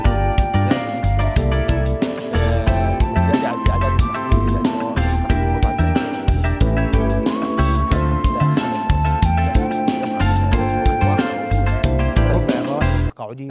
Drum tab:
HH |x-xxx-xxxxxxxxox|xxxxx-xxxxxxxxox|x-xxxxoxx-xxx-ox|x-xxxxxxxxxxxxox|
SD |----oo------oo--|----o-------o---|----oo------oo--|----oo------oo--|
BD |o-o-----o-o-----|o-o---o-o-o-----|o-o---o-o-o-----|o-o---o-o-o-----|

HH |xxxxx-xxxxxxxxox|
SD |----o-------oo--|
BD |o-o-----o-o-----|